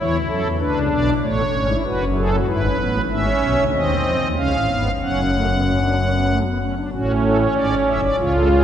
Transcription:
pipe organ
Already playing: E2 E3 E4 C#5
0.28 F#2 F#3 A4
0.44 E2 E3
0.59 D2 D3 D4 B4
0.75 C#2 C#3
0.90 B1 B2 D5
1.22 A1 A2 A3 C#5
1.53 G#1 G#2 C#4
1.69 E4
1.85 F#1 F#2 F#4 B4
2.16 G#4 A4
2.33 F#4
2.47 G#1 G#2 E4 B4
2.63 C#4
2.79 A1 A2 B3
3.10 G#1 G#2 C#4 E5
3.42 B1 B2
3.57 D2 D3
3.73 D#2 D#3 C4 D#5
4.05 F2 F3
4.22 D#2 D#3
4.37 C#2 C#3 C#4 F5
4.53 A1 A2
4.69 G#1 G#2 B3
5.01 F#1 F#2 C#4 F#5
5.33 A3
5.49 B3
5.65 C#4
5.80 D4
5.96 C#4
6.13 B3
6.28 A3
6.44 B3
6.61 C#4
6.76 D4
6.92 A1 A2 C#4 F#4
7.24 A4
7.40 C#5
7.55 G#1 G#2 D5
7.88 F#1 F#2 E5
8.02 D5
8.19 C#2 C#3 F4 C#5
8.35 A4
8.51 G#4

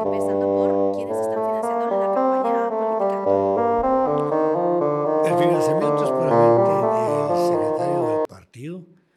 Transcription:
bassoon
0.05 G2
1.09 A2
1.36 A3
1.63 A#3
1.91 G3
2.16 C4
2.44 A#3
2.70 A3
2.99 G3
3.26 G2
3.57 A#3
3.83 C4
4.07 D3
4.31 D#3
4.55 F3
4.81 D3
5.06 D#3
5.30 F3
5.54 D#3
5.80 D3
6.05 C3
6.30 A#2
6.57 G3
6.82 A3
7.08 D3
7.29 F3
7.54 D#3
7.78 F3
8.02 D#3

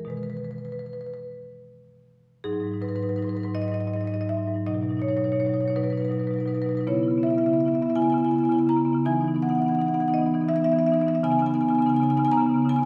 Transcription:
marimba
Already playing: E3
0.05 B2 D#3 G#3
0.10 B4
0.17 B4
0.23 B4
0.30 B4
0.37 B4
0.44 B4
0.51 B4
0.58 B4
0.65 B4
0.72 B4
0.79 B4
0.86 B4
0.93 B4
1.01 B4
1.07 B4
1.14 B4
2.44 G#2 F#3 D#4 G#4
2.53 G#2 F#3 D#4
2.60 G#2 F#3 D#4
2.67 D#4
2.71 G#2 F#3 D#4
2.81 G#2 F#3 D#4 B4
2.88 F#3 D#4 B4
2.95 G#2 D#4 B4
3.00 F#3 D#4 B4
3.05 G#2
3.09 F#3 D#4 B4
3.15 G#2 F#3 D#4 B4
3.22 G#2 D#4 B4
3.28 F#3 B4
3.33 G#2 D#4
3.37 F#3 D#4 B4
3.43 G#2 F#3 B4
3.48 D#4
3.54 G#2 F#3 D#4 D#5
3.62 G#2 F#3 D#4 D#5
3.68 F#3 D#4 D#5
3.74 G#2 D#5
3.79 F#3 D#4 D#5
3.87 G#2 F#3 D#4 D#5
3.94 G#2 F#3 D#4 D#5
4.01 G#2 D#4 D#5
4.05 F#3 D#5
4.12 G#2 F#3 D#4 D#5
4.21 F#3 D#4 D#5
4.27 G#2 F#3 D#4 E5
4.37 G#2 F#3 D#4
4.46 G#2 F#3 D#4
4.54 F#3 D#4
4.58 G#2
4.66 B2 F#3 D#4 D#5
4.74 B2 F#3 D#4
4.81 B2 F#3 D#4
4.89 B2 F#3 D#4
4.97 B2 F#3 D#4
5.02 D#4 C#5
5.08 B2 F#3 D#4 C#5
5.16 B2 F#3 D#4 C#5
5.24 B2 F#3 D#4 C#5
5.32 B2 F#3 D#4 C#5
5.40 F#3 D#4 C#5
5.45 B2 D#4 C#5
5.49 B2 F#3
5.54 F#3 D#4 C#5
5.61 B2 D#4 C#5
5.65 F#3 C#5
5.70 B2 D#4
5.76 B2 F#3 D#4 B4
5.83 B2 F#3 D#4 B4
5.90 B2 F#3 D#4 B4
5.98 F#3 D#4 B4
6.02 B2 B4
6.08 B2 F#3 D#4 B4
6.16 F#3 D#4 B4
6.20 B2 D#4
6.27 B2 F#3 B4
6.33 F#3 D#4 B4
6.39 B2 D#4 B4
6.45 B2 F#3 D#4 B4
6.54 B2 F#3 D#4 B4
6.62 F#3 D#4 B4
6.66 B2 F#3 B4
6.72 B2 D#4
6.77 F#3 D#4 B4
6.87 C#3 B3 E4 C#5
6.95 C#3 B3 E4
7.03 B3 E4
7.08 C#3 B3 E4
7.18 C#3 B3 E4
7.23 B3 E4 E5
7.28 C#3 E5
7.34 C#3 B3 E4
7.38 E4 E5
7.44 C#3 B3 E5
7.48 E4
7.53 C#3 B3 E5
7.57 B3 E4 E5
7.65 C#3 B3 E4 E5
7.74 C#3 B3 E4 E5
7.81 B3 E4 E5
7.86 C#3 E4 E5
7.90 B3
7.95 C#3 B3 E4 G#5
8.02 C#3 B3 E4 G#5
8.10 B3 E4 G#5
8.14 C#3 G#5
8.19 C#3 B3 E4
8.25 B3 E4 G#5
8.31 C#3 E4 G#5
8.36 B3 G#5
8.40 C#3 B3 E4
8.45 E4 G#5
8.49 C#3 B3 G#5
8.55 C#3 E4 G#5
8.59 B3 E4
8.67 C#3 B3 E4 A#5
8.77 C#3 B3 E4
8.84 C#3 B3 E4
8.93 C#3 B3 E4
9.05 E3 B3 D#4 G#5
9.13 E3 B3 D#4
9.20 E3 B3 D#4
9.28 B3 D#4
9.34 E3 B3 D#4
9.42 E3 B3 D#4 F#5
9.49 E3 B3 D#4 F#5
9.55 B3 D#4 F#5
9.60 E3 F#5
9.65 B3 D#4 F#5
9.69 E3 B3 D#4
9.75 E3 D#4 F#5
9.80 B3 F#5
9.86 E3 B3 D#4 F#5
9.94 B3 D#4 F#5
10.00 E3 B3 D#4 F#5
10.08 E3 B3 D#4 F#5
10.14 E3 D#4 D#5
10.18 B3 D#4
10.26 E3 B3 D#4
10.34 E3 B3 D#4
10.41 E3 B3 D#4
10.48 B3 D#4 E5
10.54 E3 B3 D#4 E5
10.62 E3 D#4 E5
10.66 B3 D#4
10.72 E3 B3 E5
10.76 B3 D#4 E5
10.82 E3 D#4
10.87 E3 B3 E5
10.92 B3 D#4 E5
10.99 E3 B3 D#4 E5
11.07 E3 B3 D#4 E5
11.14 D#4 E5
11.23 C#3 B3 D#4 G#5
11.31 C#3 B3 D#4 G#5
11.39 C#3 B3 D#4 G#5
11.46 B3 D#4 G#5
11.51 C#3 D#4 G#5
11.55 B3
11.61 C#3 B3 D#4 G#5
11.69 C#3 B3 D#4 G#5
11.75 B3 G#5
11.79 C#3 D#4 G#5
11.86 C#3 B3 D#4 G#5
11.94 B3 D#4 G#5
12.00 C#3 B3 D#4 G#5
12.09 C#3 B3 D#4 G#5
12.17 C#3 B3 D#4 G#5
12.25 C#3 B3 D#4 G#5
12.32 B3 D#4 A#5
12.37 C#3 B3 D#4
12.46 C#3 B3 D#4
12.54 C#3 B3 D#4
12.62 C#3 B3 D#4
12.69 B3 G#5
12.74 C#3 D#4 G#5
12.79 B3 D#4

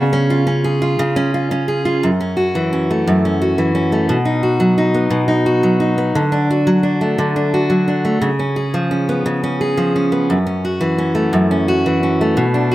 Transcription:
steel-string acoustic guitar
Already playing: C#3
0.13 C#4
0.30 F4
0.47 C#4
0.64 G#4
0.82 F4
0.99 C#3
1.16 C#4
1.34 F4
1.51 C#4
1.68 G#4
1.85 F4
2.03 F#2
2.20 C#4
2.37 F#4
2.55 E3
2.73 C#4
2.91 A3
3.07 F#2
3.25 C#4
3.42 F#4
3.58 E3
3.75 C#4
3.92 A3
4.09 B2
4.25 D#4
4.43 F#4
4.60 F#3
4.78 D#4
4.94 B3
5.10 B2
5.28 D#4
5.46 F#4
5.63 F#3
5.80 D#4
5.98 B3
6.15 D3
6.32 D4
6.51 F#4
6.67 F#3
6.83 D4
7.01 A3
7.18 D3
7.36 D4
7.54 F#4
7.70 F#3
7.88 D4
8.05 A3
8.21 C#3
8.39 C#4
8.56 G#4
8.74 F3
8.91 C#4
9.09 B3
9.26 C#3
9.44 C#4
9.61 G#4
9.77 F3
9.96 C#4
10.12 B3
10.30 F#2
10.47 C#4
10.65 F#4
10.81 E3
10.98 C#4
11.15 A3
11.33 F#2
11.51 C#4
11.68 F#4
11.86 E3
12.03 C#4
12.21 A3
12.37 B2
12.54 D4

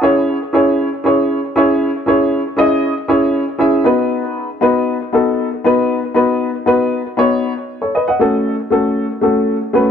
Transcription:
upright piano
Already playing: F#5 A5
0.01 C#4 E4 G#4 C#5
0.53 C#4 E4 G#4 C#5
1.04 C#4 E4 G#4 C#5
1.56 C#4 E4 G#4 C#5
2.06 C#4 E4 G#4 C#5
2.57 C#4 E4 G#4 D#5
3.08 C#4 E4 G#4 C#5
3.59 C#4 E4 G#4 E5
3.84 B3 D#4 F#4 B4
4.61 B3 D#4 F#4 B4
5.13 B3 D#4 F#4 A4
5.64 B3 D#4 F#4 B4
6.14 B3 D#4 F#4 B4
6.66 B3 D#4 F#4 B4
7.17 B3 D#4 F#4 C#5
7.82 A4 C#5
7.95 B4 D#5
8.08 D#5 F#5
8.19 A3 C#4 F#4 A4
8.70 A3 C#4 F#4 A4
9.21 A3 C#4 F#4 A4
9.73 A3 C#4 F#4 B4

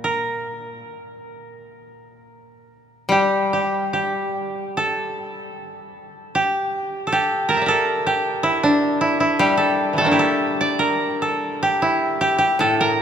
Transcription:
koto
Already playing: A#2
0.04 A#4
3.09 G3 G4
3.53 G4
3.93 G4
4.77 A4
6.35 G4
7.07 A4
7.12 G4
7.49 A#4 A5 A#5
7.54 E5 G5
7.62 D5
7.66 A4 A#4
8.07 G4
8.43 E4
8.63 D4
9.01 E4
9.20 E4
9.39 G3 G4
9.57 A4
9.93 E3 G3
9.98 A3 A4
10.04 A#3 D4
10.11 E4 G4
10.19 A4
10.61 D5
10.79 A#4
11.22 A4
11.63 G4
11.82 E4
12.21 G4
12.38 G4
12.59 A2 A4
12.81 A#4

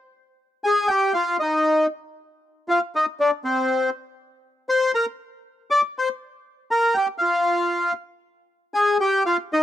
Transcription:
bandoneon
0.64 G#4 G#5
0.88 G4 G5
1.14 F4 F5
1.40 D#4 D#5
2.68 F4 F5
2.95 D#4 D#5
3.20 D4 D5
3.44 C4 C5
4.69 C5 C6
4.95 A#4 A#5
5.71 D5 D6
5.98 C5 C6
6.71 A#4 A#5
6.94 G4 G5
7.18 F4 F5
8.74 G#4 G#5
9.00 G4 G5
9.26 F4 F5
9.53 D#4 D#5

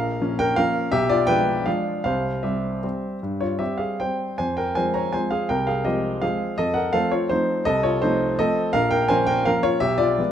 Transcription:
grand piano
Already playing: A#1 A#4 F5
0.21 F3 A#3 C#4
0.39 A#4 G5
0.56 F3 A#3 C#4 A#4 F5
0.92 B1 G4 E5
1.09 F4 D5
1.27 F3 G#3 D4 B4 G5
1.66 F3 G#3 D4 G#4 F5
2.04 C2 C5 F5
2.43 G3 C4 G4 E5
2.83 G3 C4
3.23 G2
3.41 F4 C#5
3.59 G3 C4 G4 E5
3.78 G#4 F5
4.00 G3 C4 C5 G5
4.38 F2 C5 G#5
4.57 A#4 G5
4.75 F3 G#3 C4 C5 G#5
4.94 C#5 A#5
5.13 F3 G#3 C4 C5 G#5
5.31 G#4 F5
5.49 C2 A#4 G5
5.67 G#4 F5
5.85 F3 G#3 C4 G4 D#5
6.21 F3 G#3 C4 G#4 F5
6.58 F2 A4 D#5
6.74 A#4 F#5
6.93 F3 A3 C4 A4 F5
7.11 F4 C#5
7.29 F3 A3 C4 D#4 C5
7.65 C2 A4 D#5
7.83 F4 C#5
8.02 F3 A3 C4 D#4 C5
8.39 F3 A3 C4 A4 D#5
8.73 A#1 A#4 F5
8.91 A#4 G5
9.09 F3 A#3 C#4 C5 G#5
9.27 A#4 G5
9.45 F3 A#3 C#4 A#4 F5
9.63 F4 C#5
9.80 B1 G4 E5
9.98 F4 D5
10.18 F3 G#3 B3

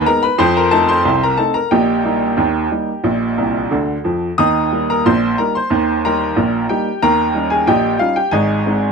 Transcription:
upright piano
0.06 G#3 B3 D#4 A#4 A#5
0.23 B4 B5
0.38 F2 F3 C5 C6
0.57 A#4 A#5
0.71 A3 C4 D#4 A4 A5
0.89 C5 C6
1.05 C2 C3
1.23 A#4 A#5
1.37 A3 C4 D#4 A4 A5
1.54 A#4 A#5
1.71 A#1 A#2 G4 D#5 G5
2.04 G3 A#3 D#4
2.37 D#2 D#3
2.71 G3 A#3 D#4
3.04 A#1 A#2
3.38 C2 C3
3.71 D2 D3
4.04 F2 F3
4.38 D#2 D#3 D#5 A#5 D#6
4.72 G3 A#3 D#4
4.90 A#4 A#5
5.06 A#1 A#2 C5 C6
5.38 G3 A#3 D#4 A#4 A#5
5.55 C5 C6
5.70 D#2 D#3
6.05 G3 A#3 D#4 A#4 G5 A#5
6.36 A#1 A#2
6.69 G3 A#3 D#4 G4 G5
7.02 D#2 D#3 A#4 G5 A#5
7.34 G3 C#4 D#4
7.50 G#4 G#5
7.67 A#1 A#2 G4 D#5 G5
7.99 G3 C#4 D#4 F4 F5
8.16 G4 G5
8.31 G#1 G#2 G#4 D#5 G#5
8.66 G#3 C4 D#4

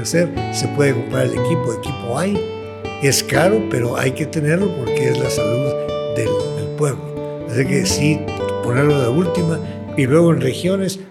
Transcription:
steel-string acoustic guitar
Already playing: A2 A3 G4 A4
0.12 C#4
0.36 A2 F#4
0.61 C#4
0.87 E4
1.13 C#5
1.36 B2 B4
1.60 A2
1.86 G2 G4
2.12 A3
2.35 A4
2.62 D4
2.85 G4
3.12 A3
3.34 G2 E4
3.61 A3
3.85 D4
4.13 A3
4.38 A3
4.61 A4
4.87 D3 A3 D4 A4
5.14 D4
5.25 C#5
5.38 D5
5.66 F#4
5.89 D5
6.16 D4
6.26 B4
6.40 D3 A4
6.92 D4
7.17 D4
7.40 E3
7.65 F#3
7.83 B4
7.89 G2 G3 A3 D4 A4
8.16 A3
8.28 G4
8.40 B4
8.64 D4
8.77 A4
8.90 G4
9.13 A3
9.25 B4
9.37 G2 A4
9.64 A3
9.88 D4
10.66 A3

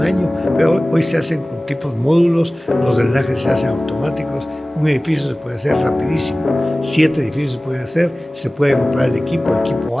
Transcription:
upright piano
Already playing: D2 F#3 A3 C#4 E4
0.44 C#3 G3 B3 C#4
0.48 D#4
0.55 E4
2.68 C#3 G3 B3 C#4
2.72 F#4
3.45 D2 F#3 A3 C#4
3.49 E4
5.69 D2 F#3 A3 C#4
5.73 F#4
6.44 C#3 G3 B3 C#4
6.49 E4
8.70 C#3 G3 B3 C#4
8.74 E4
9.45 D2 F#3 A3 C#4
9.49 E4

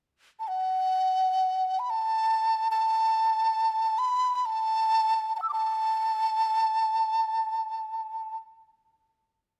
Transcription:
dizi
0.40 A5
0.49 F#5
1.79 B5
1.90 A5
2.71 A5
3.99 B5
4.35 B5
4.46 A5
5.36 F#5 A5
5.42 E6
5.49 A5 D6

